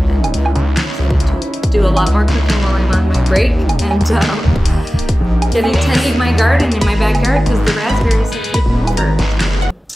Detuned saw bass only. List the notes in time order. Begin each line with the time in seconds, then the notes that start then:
0.56 C#2
0.99 C#2
2.28 C#2
2.50 B1
3.14 B1
4.01 D#2
4.44 D#2
5.73 D#2
5.95 D#2
6.17 E2
7.46 G#1
7.89 G#1
9.19 G#1
9.40 F#1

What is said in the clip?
And um, I'm excited to do a lot more cooking while I'm on my break. And um, getting tending my garden in my backyard because the raspberries have taken over. I tell you.